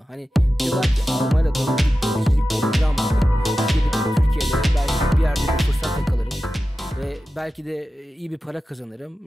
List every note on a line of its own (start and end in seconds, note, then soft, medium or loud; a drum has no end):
0.36 0.53 C2 loud
0.36 7.99 B4 medium
0.36 7.99 B5 medium
0.36 kick loud
0.60 0.69 C3 loud
0.60 open hi-hat loud
0.72 0.80 C3 loud
0.72 1.04 G3 medium
0.72 1.04 A3 medium
0.72 1.05 D4 medium
0.72 1.05 E4 medium
0.83 0.92 C2 medium
0.83 kick loud
0.83 clap loud
0.96 open hi-hat medium
1.07 1.16 C3 medium
1.07 1.18 G3 medium
1.07 1.18 A3 medium
1.07 1.18 D4 medium
1.07 1.18 E4 medium
1.07 open hi-hat loud
1.20 1.28 C3 loud
1.20 1.64 G3 medium
1.20 1.64 A3 medium
1.20 1.65 D4 medium
1.20 1.65 E4 medium
1.31 1.48 C2 medium
1.31 kick loud
1.55 1.64 C3 medium
1.55 open hi-hat medium
1.67 1.75 C3 medium
1.67 1.87 G3 medium
1.67 1.87 A3 medium
1.67 1.87 D4 medium
1.67 1.88 E4 medium
1.79 1.96 C2 medium
1.79 kick loud
1.79 clap loud
2.02 2.11 A2 medium
2.02 2.15 G3 medium
2.02 2.16 B3 medium
2.02 2.16 C4 medium
2.02 2.16 G4 medium
2.02 open hi-hat loud
2.15 2.23 A2 medium
2.26 2.44 A1 loud
2.26 kick loud
2.50 2.59 A2 loud
2.50 open hi-hat loud
2.62 2.71 A2 loud
2.62 2.95 G3 medium
2.62 2.95 B3 medium
2.62 2.95 C4 medium
2.62 2.95 E4 medium
2.74 2.83 A1 medium
2.74 kick loud
2.74 clap loud
2.98 3.07 A2 loud
2.98 3.08 G3 medium
2.98 3.08 B3 medium
2.98 3.09 C4 medium
2.98 3.09 E4 medium
2.98 open hi-hat loud
3.10 3.18 A2 loud
3.10 3.55 G3 medium
3.10 3.55 B3 medium
3.10 3.55 C4 medium
3.10 3.55 D4 medium
3.10 kick medium
3.22 3.39 A1 loud
3.22 kick loud
3.45 3.54 A2 medium
3.45 open hi-hat loud
3.58 3.66 A2 medium
3.58 3.78 G3 medium
3.58 3.78 B3 medium
3.58 3.78 C4 medium
3.58 3.78 E4 medium
3.58 open hi-hat medium
3.69 3.86 A1 loud
3.69 kick loud
3.69 clap loud
3.93 4.02 A2 medium
3.93 4.06 G3 medium
3.93 4.06 B3 medium
3.93 4.06 C4 medium
3.93 4.06 G4 medium
3.93 open hi-hat loud
4.05 4.13 A2 medium
4.17 4.34 D2 loud
4.17 kick loud
4.17 tambourine medium
4.29 tambourine soft
4.41 4.49 D1 loud
4.41 open hi-hat loud
4.53 4.61 D1 loud
4.53 4.85 F3 medium
4.53 4.85 A3 medium
4.53 4.86 C4 medium
4.53 4.86 E4 medium
4.53 tambourine medium
4.64 4.73 D2 medium
4.64 kick loud
4.64 clap loud
4.77 open hi-hat medium
4.88 4.97 D1 medium
4.88 4.99 F3 medium
4.88 4.99 A3 medium
4.88 4.99 C4 medium
4.88 4.99 E4 medium
4.88 open hi-hat loud
5.00 5.09 D1 loud
5.00 5.45 F3 medium
5.00 5.45 A3 medium
5.00 5.45 C4 medium
5.00 5.46 D4 medium
5.00 tambourine medium
5.12 5.29 D2 loud
5.12 kick loud
5.12 tambourine medium
5.25 tambourine soft
5.36 5.45 D1 loud
5.36 open hi-hat loud
5.48 5.56 D1 medium
5.48 5.68 F3 medium
5.48 5.68 A3 medium
5.48 5.68 C4 medium
5.48 5.68 E4 medium
5.48 tambourine medium
5.60 5.77 D2 loud
5.60 kick loud
5.60 clap loud
5.83 5.92 G1 medium
5.83 5.97 F3 medium
5.83 5.97 A3 medium
5.83 5.97 C4 medium
5.83 5.97 F4 medium
5.83 open hi-hat loud
5.96 6.04 G1 medium
5.96 tambourine medium
6.07 6.24 G2 loud
6.07 kick loud
6.19 tambourine soft
6.31 6.40 G1 loud
6.31 open hi-hat loud
6.43 6.51 G1 loud
6.43 6.76 F3 medium
6.43 6.76 A3 medium
6.43 6.76 C4 medium
6.43 6.76 E4 medium
6.43 tambourine medium
6.55 6.64 G2 medium
6.55 kick loud
6.55 clap loud
6.67 tambourine soft
6.78 6.88 G1 loud
6.78 6.89 F3 medium
6.78 6.89 A3 medium
6.78 6.89 C4 medium
6.78 6.90 E4 medium
6.78 open hi-hat loud
6.91 6.99 G1 loud
6.91 7.36 F3 medium
6.91 7.36 A3 medium
6.91 7.36 C4 medium
6.91 7.36 D4 medium
6.91 kick medium
6.91 tambourine medium
7.03 7.20 G2 loud
7.03 kick loud
7.03 tambourine medium
7.15 clap soft
7.15 tambourine soft
7.26 7.35 G1 loud
7.26 open hi-hat loud
7.38 7.52 G1 medium
7.38 7.59 F3 medium
7.38 7.59 A3 medium
7.38 7.59 C4 medium
7.38 7.59 E4 medium
7.38 open hi-hat medium
7.38 tambourine medium
7.50 7.67 G2 medium
7.50 kick loud
7.50 clap loud
7.63 tambourine soft
7.74 7.83 G1 medium
7.74 7.87 F3 medium
7.74 7.87 A3 medium
7.74 7.87 C4 medium
7.74 7.87 F4 medium
7.74 open hi-hat loud
7.87 7.95 G1 medium
7.87 tambourine medium